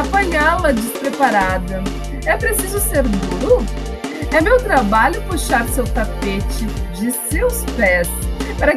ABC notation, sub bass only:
X:1
M:4/4
L:1/16
Q:1/4=165
K:Gm
V:1 name="Sub bass" clef=bass
B,,,8 z6 z F,,, | G,,,8 G,,,2 G,,,6 | G,,,8- G,,,2 C,, z4 z | G,,,8 G,,,2 G,,,6 |
G,,,8- G,,,2 C,, z4 z | B,,,8 B,,,2 B,,,6 |]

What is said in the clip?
apanhá-la despreparada. É preciso ser duro? É meu trabalho puxar seu tapete de seus pés para